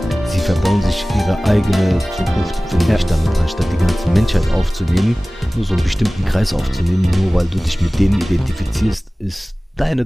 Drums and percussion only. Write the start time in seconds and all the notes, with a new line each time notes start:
0.02 closed hi-hat
0.11 kick, closed hi-hat
0.38 closed hi-hat, tambourine
0.56 kick, closed hi-hat
0.65 snare, closed hi-hat, tambourine
0.92 open hi-hat, tambourine
1.10 kick, closed hi-hat
1.19 closed hi-hat, tambourine
1.46 kick, snare, closed hi-hat, tambourine
1.64 closed hi-hat
1.73 snare, closed hi-hat, tambourine
1.91 kick
2.00 closed hi-hat, tambourine
2.18 closed hi-hat
2.26 kick, closed hi-hat
2.53 closed hi-hat, tambourine
2.72 kick, closed hi-hat
2.80 snare, closed hi-hat, tambourine
3.08 open hi-hat, tambourine
3.26 kick, closed hi-hat
3.35 closed hi-hat, tambourine
3.61 kick, snare, closed hi-hat, tambourine
3.79 closed hi-hat
3.89 snare, closed hi-hat, tambourine
4.07 kick
4.15 kick, open hi-hat, tambourine
4.34 closed hi-hat
4.43 kick, closed hi-hat
4.70 closed hi-hat
4.88 kick, closed hi-hat
4.97 snare, closed hi-hat
5.24 closed hi-hat
5.42 kick, closed hi-hat
5.52 closed hi-hat
5.78 kick, snare, closed hi-hat
5.96 closed hi-hat
6.05 snare, closed hi-hat
6.23 kick
6.32 closed hi-hat
6.49 closed hi-hat
6.59 kick, closed hi-hat
6.86 closed hi-hat
7.04 kick, closed hi-hat
7.13 snare, closed hi-hat
7.40 closed hi-hat
7.57 kick, closed hi-hat
7.67 closed hi-hat
7.93 kick, snare, closed hi-hat
8.12 closed hi-hat
8.21 snare, closed hi-hat
8.39 kick
8.48 closed hi-hat
8.66 closed hi-hat
8.75 kick, closed hi-hat